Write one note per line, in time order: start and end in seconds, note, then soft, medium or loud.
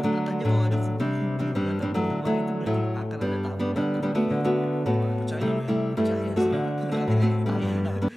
0.00 0.42 D3 medium
0.00 0.41 F#3 medium
0.04 0.41 A3 medium
0.04 0.41 D4 medium
0.44 0.97 A2 medium
0.44 0.68 F#3 medium
0.44 0.68 A3 medium
0.44 0.68 D4 medium
0.71 0.95 F#3 soft
0.71 0.95 A3 medium
0.71 0.96 D4 medium
1.00 1.53 C3 medium
1.00 1.37 G3 medium
1.00 1.37 C4 medium
1.00 1.37 D4 medium
1.39 1.50 G3 medium
1.39 1.50 C4 medium
1.39 1.50 D4 medium
1.55 2.08 G2 medium
1.55 1.78 G3 medium
1.55 1.79 C4 medium
1.55 1.79 D4 medium
1.82 1.91 G3 soft
1.82 1.91 C4 medium
1.82 1.91 D4 medium
1.94 2.19 F#3 medium
1.94 2.19 A3 medium
1.94 2.19 E4 medium
2.10 2.63 D3 medium
2.25 2.62 F#3 medium
2.25 2.62 A3 medium
2.25 2.62 E4 medium
2.66 3.18 A2 medium
2.66 3.01 F#3 medium
2.66 3.02 A3 medium
2.66 3.02 E4 medium
3.21 3.73 G2 medium
3.21 3.47 G3 medium
3.21 3.47 B3 medium
3.21 3.47 D4 medium
3.59 3.70 G3 medium
3.59 3.71 B3 medium
3.59 3.71 D4 medium
3.76 4.28 D3 medium
3.76 3.99 G3 medium
3.76 3.99 B3 medium
3.76 4.00 D4 medium
4.02 4.11 G3 medium
4.02 4.12 B3 medium
4.02 4.12 D4 medium
4.15 4.39 A3 medium
4.15 4.40 B3 medium
4.15 4.40 F#4 medium
4.30 4.83 D3 medium
4.45 4.82 A3 medium
4.45 4.82 B3 medium
4.45 4.82 F#4 medium
4.86 5.39 A2 medium
4.86 5.37 A3 medium
4.86 5.37 B3 medium
4.86 5.37 F#4 medium
5.41 5.94 C3 medium
5.41 5.58 G3 medium
5.41 5.58 A3 medium
5.41 5.58 E4 medium
5.68 5.92 G3 medium
5.68 5.92 A3 medium
5.68 5.92 E4 medium
5.97 6.50 G2 medium
5.97 6.34 G3 medium
5.97 6.34 A3 medium
5.97 6.34 E4 medium
6.36 6.88 A3 medium
6.36 6.88 C4 medium
6.36 6.89 F#4 medium
6.52 7.05 D3 medium
6.92 7.16 A3 medium
6.92 7.16 C4 medium
6.92 7.16 F#4 medium
7.08 7.60 A2 medium
7.22 7.45 A3 medium
7.22 7.45 C4 medium
7.22 7.45 F#4 medium
7.46 7.84 G3 medium
7.46 7.85 B3 medium
7.46 7.85 D4 medium
7.62 8.09 G2 medium
8.02 8.09 G3 medium
8.02 8.09 B3 medium
8.02 8.09 D4 medium